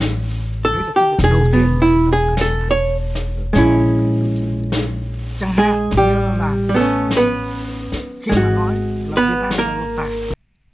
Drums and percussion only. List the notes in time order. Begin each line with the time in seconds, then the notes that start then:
0.00 brush sweep, snare, hi-hat pedal
1.18 brush sweep, snare
2.37 brush sweep, snare, hi-hat pedal
3.15 snare
3.54 brush sweep, snare
4.72 brush sweep, snare, hi-hat pedal
5.91 brush sweep, snare
7.11 brush sweep, snare, hi-hat pedal
7.92 snare
8.31 brush sweep, snare
9.50 brush sweep, snare, hi-hat pedal